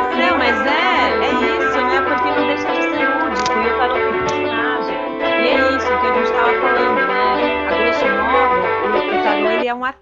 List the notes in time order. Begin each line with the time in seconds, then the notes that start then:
Already playing: B3
0.03 B3 D4 G4
0.10 E4 F#4
0.16 A2 E3 A3 C4 E4
0.34 A3 C4 D4 E4
0.45 A2 E3 C4
0.49 A3 E4
0.65 A3 C4 E4
0.71 A3
0.78 E3 G3 B3
0.82 E4
0.93 B3 E4
0.99 G3 B3
1.08 E3 G3 A3
1.12 B3 E4
1.26 B3 E4
1.31 G3
1.41 D2 A2 D3 A3 D4 F#4
1.59 D3 A3 C4 D4 F#4
1.73 D2 A2 D3 A3 B3 D4 F#4
1.91 D3 A3 C4 D4 F#4
2.05 G3 B3 D4 G4
2.21 B3 D4 G4
2.30 D4
2.35 G3 B3 D4 G4
2.54 B3 D4 G4
2.65 A2 E3 A3 C4 E4 F#4
2.85 A3 C4 E4
2.92 D4
2.98 A2 E3 A3 C4 E4
3.18 A3 C4 E4
3.23 A3
3.30 E3 G3 B3 E4
3.48 G3 B3 E4
3.61 E3 G3 A3 B3 E4
3.80 G3 B3 E4
3.94 D2 A2 D3 A3 D4 F#4
4.12 D3 A3 D4 F#4
4.26 D2 A2 D3 A3 D4 F#4
4.42 D3 A3 D4 F#4
4.56 E3 A3 C4 E4
4.75 A3 C4 E4
4.87 A2 E3 A3 C4 E4
5.06 A3 C4 E4
5.20 A2 E3 A3 C4 E4 E5
5.24 E4
5.37 A3 C4 E4
5.44 D4 D5
5.51 A2 E3 A3 C4 E4 C5
5.68 A3 C4 E4
5.76 A3 A4
5.82 E3 G3 B3 E4 B4
5.98 E4 B4
6.02 G3 B3
6.11 E3 G3 B3 E4 A4
6.16 A3
6.29 G3 B3 E4 B4
6.34 B3
6.42 D2 A2 D3 A3 D4 F#4 A4
6.47 A3
6.60 D3 A3 C4 D4 F#4 C5
6.74 D2 A2 D3 A3 B3 D4 F#4 B4
6.93 D3 A3 C4 D4 F#4
7.06 G3 B3 D4 G4 B4
7.24 B3 D4 G4
7.30 D4 D5
7.37 G3 B3 D4 G4 D5
7.41 D4
7.47 E5
7.57 B3 D4 G4 D5
7.69 A2 E3 A3 C4 E4 E5
7.89 A3 C4 E4
7.94 D4 D5
8.00 A2 E3 A3 C4 E4 C5
8.18 A3 C4 E4
8.28 E3 G3 A3 B4
8.33 B3 E4
8.49 G3 B3 E4 B4
8.60 E3 G3 A3 B3 E4 A4
8.79 G3 B3 E4 B4
8.92 D2 A2 D3 A3 D4 F#4 D5
9.08 A3 D4 F#4 G4 F#5
9.13 D3 F#4
9.25 D2 A2 D3 A3 D4 F#4 D5
9.41 D3 A3 D4 E4 F#4 E5
9.56 G3 B3 D4 G4 D5